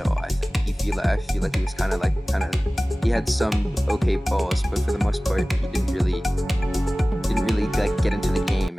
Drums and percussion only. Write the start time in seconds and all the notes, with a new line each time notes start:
0.05 kick, mid tom, shaker
0.18 claves
0.30 open hi-hat, shaker
0.43 finger snap, shaker
0.55 finger snap, kick, claves, shaker
0.67 open hi-hat
0.79 open hi-hat, shaker
0.92 claves, shaker
1.04 kick, mid tom, shaker
1.29 open hi-hat, claves, shaker
1.42 mid tom, shaker
1.54 finger snap, kick, shaker
1.67 claves
1.79 open hi-hat, shaker
1.91 open hi-hat, shaker
2.03 kick, mid tom, claves, shaker
2.28 open hi-hat, shaker
2.41 claves, shaker
2.53 finger snap, kick, shaker
2.78 open hi-hat, claves, shaker
2.91 shaker
3.03 kick, shaker
3.15 mid tom, claves
3.27 open hi-hat, shaker
3.40 shaker
3.52 finger snap, kick, claves, shaker
3.65 mid tom
3.77 open hi-hat, shaker
3.90 claves, shaker
4.02 kick, mid tom, shaker
4.26 open hi-hat, claves, shaker
4.39 finger snap, shaker
4.51 finger snap, kick, shaker
4.64 open hi-hat, claves
4.76 open hi-hat, shaker
4.89 shaker
5.01 kick, mid tom, claves, shaker
5.26 open hi-hat, shaker
5.38 mid tom, claves, shaker
5.50 finger snap, kick, shaker
5.75 open hi-hat, claves, shaker
5.88 open hi-hat, shaker
6.00 kick, mid tom, shaker
6.25 open hi-hat, claves, shaker
6.38 shaker
6.50 finger snap, kick, shaker
6.62 claves
6.74 open hi-hat, shaker
6.87 shaker
6.99 kick, claves, shaker
7.12 mid tom
7.24 open hi-hat, shaker
7.37 claves, shaker
7.49 finger snap, kick, shaker
7.61 mid tom
7.74 open hi-hat, claves, shaker
7.86 shaker
7.98 kick, mid tom, shaker
8.11 claves
8.23 open hi-hat, shaker
8.36 finger snap, shaker
8.48 finger snap, kick, claves, shaker
8.61 open hi-hat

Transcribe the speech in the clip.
all. I think he feel I feel like he was kind of like kind of he had some okay balls, but for the most part, he didn't really didn't really like get into the game